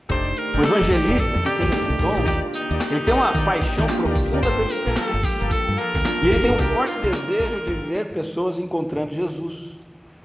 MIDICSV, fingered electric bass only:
0, 0, Header, 1, 3, 480
1, 0, Start_track
1, 0, Key_signature, -2, "minor"
1, 0, Tempo, 540541
1, 91, Time_signature, 4, 2, 24, 8
1, 8840, End_track
2, 0, Start_track
2, 0, Title_t, "Fingered electric bass"
2, 0, Program_c, 0, 33
2, 91, Note_on_c, 0, 29, 108
2, 283, Note_off_c, 0, 29, 0
2, 480, Note_on_c, 0, 31, 92
2, 552, Note_off_c, 0, 31, 0
2, 722, Note_on_c, 0, 29, 96
2, 793, Note_off_c, 0, 29, 0
2, 964, Note_on_c, 0, 29, 90
2, 1035, Note_off_c, 0, 29, 0
2, 1207, Note_on_c, 0, 41, 95
2, 1276, Note_off_c, 0, 41, 0
2, 1443, Note_on_c, 0, 39, 93
2, 1514, Note_off_c, 0, 39, 0
2, 1686, Note_on_c, 0, 36, 97
2, 1756, Note_off_c, 0, 36, 0
2, 1772, Note_on_c, 0, 33, 107
2, 1892, Note_off_c, 0, 33, 0
2, 1930, Note_on_c, 0, 34, 103
2, 1998, Note_off_c, 0, 34, 0
2, 2014, Note_on_c, 0, 39, 107
2, 2133, Note_off_c, 0, 39, 0
2, 2404, Note_on_c, 0, 39, 86
2, 2474, Note_off_c, 0, 39, 0
2, 2975, Note_on_c, 0, 51, 114
2, 3094, Note_off_c, 0, 51, 0
2, 3365, Note_on_c, 0, 51, 98
2, 3435, Note_off_c, 0, 51, 0
2, 3603, Note_on_c, 0, 39, 97
2, 3674, Note_off_c, 0, 39, 0
2, 3691, Note_on_c, 0, 36, 90
2, 3811, Note_off_c, 0, 36, 0
2, 3843, Note_on_c, 0, 38, 92
2, 3914, Note_off_c, 0, 38, 0
2, 3936, Note_on_c, 0, 31, 114
2, 4126, Note_off_c, 0, 31, 0
2, 4324, Note_on_c, 0, 34, 90
2, 4394, Note_off_c, 0, 34, 0
2, 4564, Note_on_c, 0, 31, 99
2, 4634, Note_off_c, 0, 31, 0
2, 4809, Note_on_c, 0, 31, 92
2, 4877, Note_off_c, 0, 31, 0
2, 5048, Note_on_c, 0, 43, 95
2, 5117, Note_off_c, 0, 43, 0
2, 5284, Note_on_c, 0, 38, 103
2, 5355, Note_off_c, 0, 38, 0
2, 5529, Note_on_c, 0, 34, 90
2, 5597, Note_off_c, 0, 34, 0
2, 5616, Note_on_c, 0, 29, 92
2, 5734, Note_off_c, 0, 29, 0
2, 5772, Note_on_c, 0, 31, 100
2, 5839, Note_off_c, 0, 31, 0
2, 5855, Note_on_c, 0, 36, 127
2, 5974, Note_off_c, 0, 36, 0
2, 6249, Note_on_c, 0, 36, 101
2, 6317, Note_off_c, 0, 36, 0
2, 6814, Note_on_c, 0, 31, 102
2, 6933, Note_off_c, 0, 31, 0
2, 7202, Note_on_c, 0, 43, 96
2, 7273, Note_off_c, 0, 43, 0
2, 7293, Note_on_c, 0, 43, 100
2, 7412, Note_off_c, 0, 43, 0
2, 7444, Note_on_c, 0, 31, 98
2, 7515, Note_off_c, 0, 31, 0
2, 7684, Note_on_c, 0, 38, 103
2, 7755, Note_off_c, 0, 38, 0
2, 8840, End_track
3, 0, Start_track
3, 0, Title_t, "Muted fingered electric bass strokes"
3, 572, Note_on_c, 9, 29, 45
3, 661, Note_off_c, 9, 29, 0
3, 3214, Note_on_c, 9, 29, 52
3, 3303, Note_off_c, 9, 29, 0
3, 4894, Note_on_c, 9, 29, 45
3, 4982, Note_off_c, 9, 29, 0
3, 7058, Note_on_c, 9, 29, 52
3, 7146, Note_off_c, 9, 29, 0
3, 8840, End_track
0, 0, End_of_file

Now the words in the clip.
Um evangelista que tem esse dom, ele tem uma paixão profunda pelos perdidos. E ele tem um forte desejo de ver pessoas encontrando Jesus.